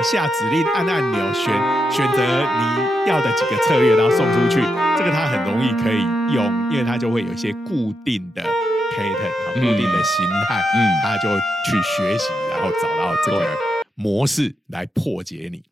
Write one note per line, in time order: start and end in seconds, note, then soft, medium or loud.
0.00 0.64 A#4 medium
0.65 0.81 G#4 medium
0.80 1.12 G4 medium
1.13 1.45 F4 medium
1.45 1.91 C3 soft
1.45 1.94 D#4 medium
1.95 2.11 G#4 medium
2.11 2.27 G4 medium
2.27 2.43 F4 medium
2.43 2.74 D#4 medium
2.76 3.08 G4 medium
3.08 3.41 A#4 medium
3.41 3.57 C5 medium
3.58 3.74 A#4 medium
3.74 4.08 A4 medium
4.08 4.57 F3 medium
4.08 4.60 G4 medium
4.61 4.68 F4 medium
4.76 4.95 D#4 medium
4.95 5.32 D4 medium
5.33 5.52 C4 medium
5.51 7.68 A#3 medium
8.44 8.61 A#4 medium
8.61 8.80 A4 medium
8.78 9.14 A#4 medium
9.14 9.65 C5 medium
9.65 9.82 D5 medium
9.83 10.34 D#5 medium
10.33 10.51 F5 medium
10.51 11.02 G5 medium
11.03 11.71 F5 medium
11.72 11.89 D#5 medium
11.87 12.21 D5 medium
12.21 12.56 C5 medium
12.57 12.64 A#4 medium
12.64 12.72 A4 soft
12.73 13.10 A#4 medium
13.09 13.26 D#5 medium
13.25 13.42 D5 medium
13.43 13.60 C5 medium
13.60 13.82 A#4 medium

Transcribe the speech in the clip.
下指令，按按钮，选选择你要的几个策略，然后送出去。这个它很容易可以用，因为它就会有一些固定的 pattern，好，固定的形态，嗯，它就去学习，然后找到这个 模式来破解你。